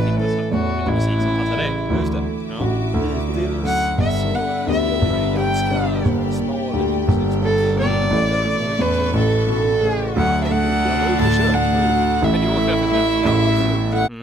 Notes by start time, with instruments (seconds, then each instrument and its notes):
Already playing: grand piano A1, steel-string acoustic guitar A2 E3 A3 C#4 E4, felt piano E3 C#4, fiddle B4
0.17 felt piano E3, fiddle A4
0.51 grand piano E2, steel-string acoustic guitar A3 C#4 E4, felt piano A3, fiddle F#4
0.86 grand piano A1, steel-string acoustic guitar A2, felt piano E3, fiddle E4
1.21 steel-string acoustic guitar B2, felt piano C#4
1.55 steel-string acoustic guitar C#3, felt piano E3
1.89 steel-string acoustic guitar D2, grand piano D2, felt piano E3 F#4, string section F#4 E5 D6
2.25 felt piano A3
2.60 grand piano A1, steel-string acoustic guitar A3 E4 F#4, felt piano D4
2.93 steel-string acoustic guitar D2, grand piano D2, felt piano A3
3.28 steel-string acoustic guitar E2, felt piano F#4
3.63 steel-string acoustic guitar F#2, felt piano A3, fiddle F#5
3.98 grand piano G1, steel-string acoustic guitar G2, felt piano B3 G4, string section G4 D5 B5, fiddle E5
4.32 felt piano B3, fiddle F#5
4.66 grand piano D2, steel-string acoustic guitar B3 D4 G4, felt piano D4, fiddle E5
5.01 grand piano G1, felt piano B3
5.36 felt piano G4, steel-string acoustic guitar G4, fiddle G5
5.70 felt piano B3, steel-string acoustic guitar D4
6.03 grand piano G1, steel-string acoustic guitar G2, felt piano A#3 G4, string section G5
6.39 felt piano A#3
6.73 grand piano D2, steel-string acoustic guitar A#3 D4 G4, felt piano D4
7.08 grand piano G1, felt piano A#3
7.42 steel-string acoustic guitar E4, felt piano G4, fiddle A4
7.58 steel-string acoustic guitar G4
7.76 felt piano A#3, steel-string acoustic guitar D4, fiddle D5
8.09 grand piano A1, steel-string acoustic guitar A2, felt piano E3 A4, string section A4 E5 C#6
8.45 felt piano A3
8.79 grand piano E2, felt piano C#4, steel-string acoustic guitar E4 A4, fiddle B4
9.12 grand piano A1, steel-string acoustic guitar A2, felt piano A3, fiddle A4
9.47 steel-string acoustic guitar B2, felt piano A4, fiddle A4
9.81 steel-string acoustic guitar C#3, felt piano A3
10.15 steel-string acoustic guitar D2, grand piano D2, felt piano F#3 F#4, cello D4, string section A4 F#5 D6, fiddle F#5
10.44 fiddle E5
10.50 steel-string acoustic guitar D3, felt piano A3, fiddle F#5
10.85 steel-string acoustic guitar A3, felt piano F#4
11.19 grand piano D2, steel-string acoustic guitar A2, felt piano A3, fiddle A5
11.54 steel-string acoustic guitar A3, felt piano D4, fiddle F#5
11.88 felt piano F#4, steel-string acoustic guitar F#4
12.22 grand piano A1, steel-string acoustic guitar A2, felt piano E3 A4, cello E4, string section E5 C#6, fiddle E5
12.57 steel-string acoustic guitar E3, felt piano A3
12.90 steel-string acoustic guitar A3, felt piano A4, fiddle E5
13.25 grand piano A1, steel-string acoustic guitar E2, felt piano A3, fiddle E5
13.59 steel-string acoustic guitar A3, felt piano C#4
13.93 steel-string acoustic guitar E4, felt piano A4, fiddle F#5